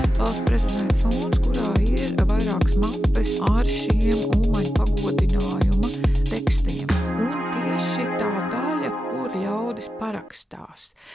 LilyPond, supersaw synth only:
\new Staff \with { instrumentName = "Supersaw synth" } { \time 4/4 \key f \minor \tempo 4 = 140 << { <ees' aes'>1~ | <ees' aes'>1~ | <ees' aes'>1~ | <ees' aes'>1 |
<f c' ees' aes'>1~ | <f c' ees' aes'>1 | } \\ { <f c'>1~ | <f c'>1 | <des des'>1~ | <des des'>1 |
r1 | r1 | } >> }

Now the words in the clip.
valsts prezidenta fonds, kurā ir vairākas mapes ar šiem ulmaņu pagodinājuma tekstiem. Un tieši tā daļa, kur ļaudis parakstās.